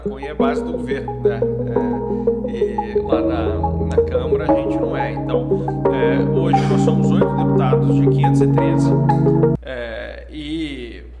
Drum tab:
HH |xxxxxxxx|xxxxxxxx|xxxxxxxx|xxxxxxxx|

HH |xxxxxxxx|xxxxxxxx|xxxxxxxx|